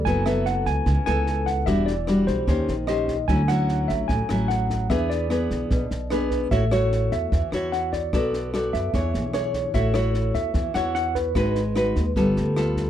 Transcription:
<<
  \new Staff \with { instrumentName = "Tine electric piano" } { \time 4/4 \key a \major \tempo 4 = 149 gis''8 e''8 fis''8 gis''4 gis''4 fis''8 | e''8 d''4 c''4. dis''4 | gis''8 fis''4 e''8 gis''4 fis''4 | e''8 d''2~ d''8 b'4 |
e''8 cis''4 e''4 r8 fis''8 d''8~ | d''4 r8 e''4. cis''4 | e''8 cis''4 e''4 fis''8 fis''8 b'8~ | b'2~ b'8 r4. | }
  \new Staff \with { instrumentName = "Nylon-string guitar" } { \time 4/4 \key a \major << { <b e' a'>8 <b e' a'>2 <b e' a'>4. | <g d' fis'>8 r8 <g d' fis'>4 <cis' g' bis'>8 r8 <cis' g' bis'>8 r8 | <fis cis' e'>8 <fis cis' e'>2 <fis cis' e'>4. | <b d' gis'>4 <b d' gis'>4. r8 <b d' gis'>4 |
<e' fis' cis''>8 <e' fis' cis''>2 <e' fis' cis''>4. | <fis' a' d''>4 <fis' a' d''>4 <d' gis' cis''>4 <d' gis' cis''>4 | <e' fis' cis''>8 <e' fis' cis''>2 <e' fis' cis''>4. | <dis' fis' b'>8 r8 <dis' fis' b'>8 r8 <b f' a'>4 <b f' a'>4 | } \\ { fis2 cis2 | e2 dis2 | d2 a,2 | e2 b,2 |
a2 e2 | b2 e2 | a2 e2 | gis2 g2 | } >> }
  \new Staff \with { instrumentName = "Upright bass" } { \clef bass \time 4/4 \key a \major fis,,4. cis,8 cis,16 r16 cis,4. | e,,4. b,,8 dis,8 ais,,4. | d,4. a,,8 a,,16 r16 a,,4. | e,4. b,,8 b,,16 r16 b,,4. |
a,,4. e,8 e,16 r16 e,4. | b,,4. fis,8 e,8 b,,4. | a,,4. e,8 e,16 r16 e,4. | gis,,4. dis,8 g,,8 d,4. | }
  \new DrumStaff \with { instrumentName = "Drums" } \drummode { \time 4/4 <bd sn>8 <ss sn>8 sn8 <bd sn>8 <bd sn>8 <ss sn>8 sn8 <bd sn>8 | <bd ss sn>8 sn8 <ss sn>8 <bd sn>8 <bd sn>8 sn8 <ss sn>8 <bd sn>8 | <bd sn>8 <ss sn>8 sn8 <bd sn>8 <bd sn>8 <ss sn>8 sn8 <bd sn>8 | <bd ss sn>8 sn8 <ss sn>8 <bd sn>8 <bd sn>8 sn8 <ss sn>8 <bd sn>8 |
<bd sn>8 <ss sn>8 sn8 <bd sn>8 <bd sn>8 <ss sn>8 sn8 <bd sn>8 | <bd ss sn>8 sn8 <ss sn>8 <bd sn>8 <bd sn>8 sn8 <ss sn>8 <bd sn>8 | <bd sn>8 <ss sn>8 sn8 <bd sn>8 <bd sn>8 <ss sn>8 sn8 <bd sn>8 | <bd ss sn>8 sn8 <ss sn>8 <bd sn>8 <bd sn>8 sn8 <ss sn>8 <bd sn>8 | }
>>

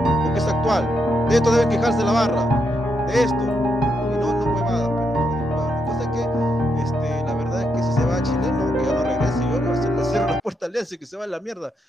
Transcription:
<<
  \new Staff \with { instrumentName = "Grand piano" } { \time 4/4 \key ees \major \tempo 4 = 93 << { bes''8 r2. r8 | r4 bes''16 r8. aes''8 r8 bes''8 r8 | bes''8 r2. r8 | \key g \phrygian r4. r16 g''16 r4. r16 g''16 | } \\ { r16 g''16 ees''16 g''16 aes''16 g''16 ees''16 bes''16 g''16 bes''16 ees''16 g''16 aes''16 g''16 ees''16 bes''16 | aes''16 ees''16 aes'16 aes''8 aes''16 ees''16 aes''16 r16 ees''16 aes'16 aes''16 r16 f''16 d''16 f''16 | r16 g''16 ees''16 g''16 aes''16 g''16 ees''16 bes''16 g''16 bes''16 ees''16 g''16 aes''16 g''16 ees''16 bes''16 | r1 | } >> }
  \new Staff \with { instrumentName = "Grand piano" } { \clef bass \time 4/4 \key ees \major \tuplet 3/2 { ees,8 bes,4 bes,8 bes8 bes,8 ees,8 bes4 bes,8 bes8 bes,8 } | \tuplet 3/2 { c,8 c4 c8 aes8 c8 ces,8 aes8 ees'8 bes,,8 bes8 d'8 } | \tuplet 3/2 { ees,8 bes,4 bes,8 bes8 bes,8 ees,8 bes4 bes,8 bes8 bes,8 } | \key g \phrygian c,16 g,16 c'16 ees'16 g'16 c''16 ees''8 b,,16 b,16 d'16 f'16 g'16 d''16 f''8 | }
>>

